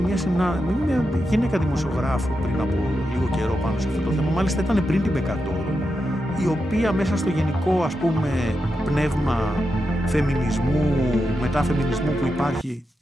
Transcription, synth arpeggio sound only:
0.04 0.14 F2 medium
0.20 0.30 D#3 medium
0.36 0.45 F2 medium
0.51 0.61 C2 medium
0.67 0.76 C2 medium
0.82 0.92 F2 medium
0.98 1.08 D#3 medium
1.14 1.23 F2 medium
1.29 1.39 C2 medium
1.45 1.54 C2 medium
1.60 1.70 F2 medium
1.76 1.86 D#3 medium
1.92 2.01 F2 medium
2.07 2.17 C2 medium
2.23 2.33 C2 medium
2.39 2.48 F2 medium
2.54 2.64 D#3 medium
2.70 2.79 F2 medium
2.86 2.95 C2 medium
3.01 3.11 C2 medium
3.17 3.26 F2 medium
3.32 3.42 D#3 medium
3.48 3.58 F2 medium
3.64 3.73 C2 medium
3.79 3.89 C2 medium
3.95 4.04 F2 medium
4.10 4.20 D#3 medium
4.26 4.36 F2 medium
4.42 4.51 C2 medium
4.57 4.67 C2 medium
4.73 4.82 F2 medium
4.89 4.98 D#3 medium
5.04 5.14 F2 medium
5.20 5.29 C2 medium
5.36 5.45 C2 medium
5.51 5.61 F2 medium
5.67 5.76 D#3 medium
5.82 5.92 F2 medium
5.98 6.08 C2 medium
6.14 6.23 C2 medium
6.29 6.39 F2 medium
6.45 6.54 D#3 medium
6.60 6.70 F2 medium
6.76 6.86 C2 medium
6.91 7.01 C2 medium
7.07 7.17 F2 medium
7.23 7.32 D#3 medium
7.39 7.48 F2 medium
7.54 7.64 F2 medium
7.70 7.79 F2 medium
7.85 7.95 A2 medium
8.01 8.11 A3 medium
8.17 8.26 A2 medium
8.32 8.42 F2 medium
8.48 8.58 F2 medium
8.64 8.73 A2 medium
8.79 8.89 A3 medium
8.95 9.04 A2 medium
9.11 9.20 F2 medium
9.26 9.36 F2 medium
9.42 9.51 A2 medium
9.57 9.67 A3 medium
9.73 9.83 A2 medium
9.89 9.98 F2 medium
10.04 10.14 F2 medium
10.20 10.29 A2 medium
10.35 10.45 A3 medium
10.51 10.61 A2 medium
10.67 10.76 F2 medium
10.82 10.92 F2 medium
10.98 11.08 A2 medium
11.13 11.23 A3 medium
11.29 11.39 A2 medium
11.45 11.54 F2 medium
11.60 11.70 F2 medium
11.76 11.86 A2 medium
11.92 12.01 A3 medium
12.07 12.17 A2 medium
12.23 12.33 F2 medium
12.39 12.48 F2 medium
12.55 12.61 D2 medium

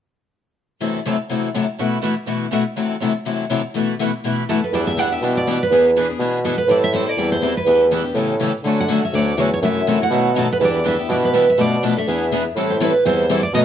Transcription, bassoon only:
4.73 5.12 E2 medium
5.22 5.61 B2 medium
5.70 6.10 E2 medium
6.19 6.59 B2 medium
6.68 7.07 A2 medium
7.17 7.57 E2 medium
7.66 8.05 E2 medium
8.15 8.54 A2 medium
8.64 9.03 D3 medium
9.13 9.34 D2 medium
9.38 9.59 E2 medium
9.62 10.01 F#2 medium
10.10 10.50 B2 medium
10.59 10.99 E2 medium
11.09 11.48 B2 medium
11.58 11.98 B2 medium
12.07 12.47 E2 medium
12.56 12.95 A2 medium
13.05 13.44 E2 medium
13.53 13.64 B2 medium

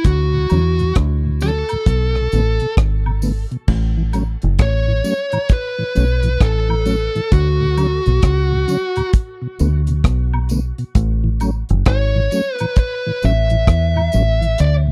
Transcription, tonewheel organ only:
0.34 0.39 D2 medium
0.34 0.39 A2 medium
0.51 0.60 D3 medium
0.51 0.60 F#3 medium
0.51 0.60 C#4 medium
0.80 0.85 D2 medium
0.80 0.85 A2 medium
1.25 1.30 D2 medium
1.25 1.30 A2 medium
1.42 1.51 D3 medium
1.42 1.51 F#3 medium
1.42 1.51 C#4 medium
1.72 1.76 D2 medium
1.72 1.76 A2 medium
2.16 2.21 B2 medium
2.33 2.42 D3 medium
2.33 2.42 A3 medium
2.33 2.42 B3 medium
2.62 2.67 B2 medium
3.06 3.12 B2 medium
3.22 3.32 D3 medium
3.22 3.32 A3 medium
3.22 3.32 B3 medium
3.51 3.57 B2 medium
3.97 4.03 A2 medium
3.97 4.03 E3 medium
4.14 4.23 F#3 medium
4.14 4.24 A3 medium
4.14 4.24 C#4 medium
4.43 4.48 A2 medium
4.43 4.48 E3 medium
4.88 4.93 A2 medium
4.88 4.93 E3 medium
5.04 5.14 F#3 medium
5.04 5.14 A3 medium
5.04 5.14 C#4 medium
5.33 5.38 A2 medium
5.33 5.39 E3 medium
5.79 5.84 A2 medium
5.79 5.84 E3 medium
5.95 6.05 F#3 medium
5.95 6.05 A3 medium
5.95 6.05 C#4 medium
6.23 6.29 A2 medium
6.23 6.29 E3 medium
6.69 6.75 A2 medium
6.69 6.75 E3 medium
6.86 6.95 F#3 medium
6.86 6.96 A3 medium
6.86 6.96 C#4 medium
7.15 7.21 A2 medium
7.15 7.21 E3 medium
7.60 7.66 D2 medium
7.60 7.66 A2 medium
7.77 7.87 D3 medium
7.77 7.87 F#3 medium
7.77 7.87 C#4 medium
8.06 8.11 D2 medium
8.06 8.12 A2 medium
8.52 8.57 D2 medium
8.52 8.57 A2 medium
8.68 8.77 D3 medium
8.68 8.77 F#3 medium
8.68 8.77 C#4 medium
8.97 9.02 D2 medium
8.97 9.02 A2 medium
9.42 9.47 B2 medium
9.60 9.69 D3 medium
9.60 9.69 A3 medium
9.60 9.69 B3 medium
9.89 9.94 B2 medium
10.34 10.39 B2 medium
10.51 10.60 D3 medium
10.51 10.60 A3 medium
10.51 10.60 B3 medium
10.79 10.84 B2 medium
11.24 11.29 A2 medium
11.24 11.29 E3 medium
11.41 11.50 F#3 medium
11.41 11.50 A3 medium
11.41 11.51 C#4 medium
11.70 11.75 A2 medium
11.70 11.75 E3 medium
12.15 12.21 A2 medium
12.15 12.21 E3 medium
12.32 12.41 F#3 medium
12.32 12.41 A3 medium
12.32 12.41 C#4 medium
12.61 12.66 A2 medium
12.61 12.66 E3 medium
13.07 13.12 A2 medium
13.07 13.12 E3 medium
13.23 13.32 F#3 medium
13.23 13.32 A3 medium
13.23 13.32 C#4 medium
13.51 13.57 A2 medium
13.51 13.56 E3 medium
13.96 14.02 A2 medium
13.96 14.02 E3 medium
14.14 14.23 F#3 medium
14.14 14.23 A3 medium
14.14 14.23 C#4 medium
14.41 14.47 A2 medium
14.41 14.47 E3 medium
14.87 14.91 D2 medium
14.87 14.91 A2 medium

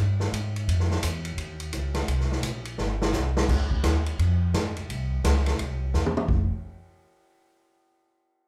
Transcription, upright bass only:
0.00 0.32 G2 loud
0.33 0.67 G#2 medium
0.68 1.02 F2 loud
1.03 1.37 E2 loud
1.37 1.72 D#2 medium
1.72 2.07 C#2 loud
2.08 2.42 C2 loud
2.43 2.77 A#1 loud
2.79 3.13 G1 loud
3.14 3.48 C2 medium
3.49 3.83 C#2 medium
3.84 4.18 D#2 medium
4.19 4.53 F2 loud
4.54 4.68 G2 medium
4.66 4.78 F2 medium
4.78 4.88 C#2 medium
4.89 5.23 C2 loud
5.24 5.58 C#2 medium
5.59 5.93 C2 loud
5.94 6.28 E2 medium
6.28 6.49 F1 loud

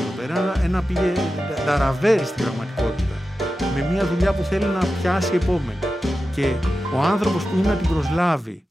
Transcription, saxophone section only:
4.60 4.72 A#3 medium
4.60 4.73 F4 medium
4.60 4.73 A4 medium
4.80 5.58 A#3 medium
4.80 5.58 F4 medium
4.80 5.58 A4 medium
6.63 7.08 A#3 medium
6.63 7.08 F4 medium
6.63 7.08 A4 medium
7.23 7.84 A#3 medium
7.23 7.84 F4 medium
7.23 7.85 A4 medium

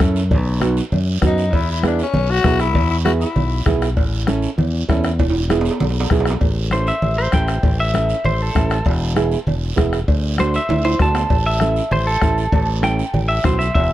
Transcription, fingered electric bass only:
0.00 0.32 F#2 loud
0.31 0.80 B1 loud
0.92 1.17 F#2 medium
1.22 1.53 F#2 medium
1.53 2.02 E2 loud
2.15 2.39 B1 medium
2.44 2.75 B1 loud
2.75 3.24 E2 loud
3.36 3.60 B1 medium
3.66 3.97 B1 medium
3.97 4.46 A1 loud
4.58 4.82 E2 medium
4.89 5.21 E2 loud
5.19 5.68 E1 loud
5.81 6.05 B1 medium
6.11 6.35 B1 loud
6.41 6.90 A1 loud
7.02 7.27 A1 medium
7.33 7.58 A1 medium
7.63 8.12 A1 loud
8.24 8.49 A1 medium
8.55 8.80 A1 medium
8.86 9.35 E1 loud
9.47 9.71 E1 medium
9.78 10.02 E1 medium
10.08 10.57 D2 loud
10.69 10.94 D2 medium
10.99 11.24 D2 medium
11.30 11.79 A1 loud
11.91 12.16 A1 medium
12.22 12.47 A1 medium
12.52 13.01 A1 loud
13.14 13.38 A1 medium
13.44 13.69 B1 medium
13.75 13.93 E1 loud

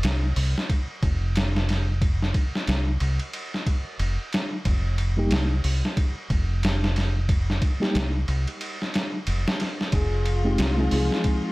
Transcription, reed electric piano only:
5.17 5.45 G3 medium
5.17 5.46 A#3 medium
5.17 5.46 D#4 medium
5.17 5.47 G4 medium
7.80 8.09 G3 medium
7.80 8.09 A#3 medium
7.80 8.10 D#4 medium
7.80 8.10 G4 medium
10.44 10.73 G#3 medium
10.44 10.73 C4 medium
10.44 10.74 D#4 medium
10.44 10.74 G4 medium
10.76 11.51 G#3 medium
10.76 11.51 C4 medium
10.76 11.51 D#4 medium
10.76 11.51 G#4 medium

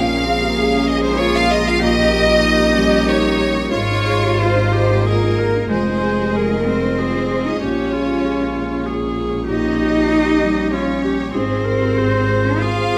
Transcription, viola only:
0.00 1.78 G#4 medium
1.81 3.69 G4 medium
3.73 4.29 F4 medium
4.40 4.74 F4 medium
4.72 5.08 G4 medium
5.06 5.40 G#4 medium
5.38 5.70 A#4 medium
5.70 6.37 C5 medium
6.36 7.00 A#4 medium
6.99 7.61 G#4 medium
7.62 7.93 G4 medium
7.92 8.88 F4 medium
8.86 9.48 G#4 medium
9.48 10.75 G4 medium
10.73 11.04 F4 medium
11.05 11.34 G4 medium
11.35 11.66 G#4 medium
11.64 11.99 A#4 medium
11.97 12.63 C5 medium
12.62 12.98 G#4 medium

